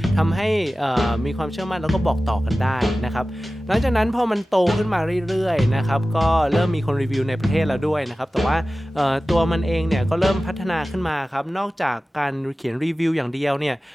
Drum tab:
HH |x-xx-xx-xx-x|x-xx-xx-xx-x|x-xx-xx-xx-x|
SD |---o-----o--|---o-----o--|---o-----o--|
BD |o-----o-----|o-----o-----|o-----o-----|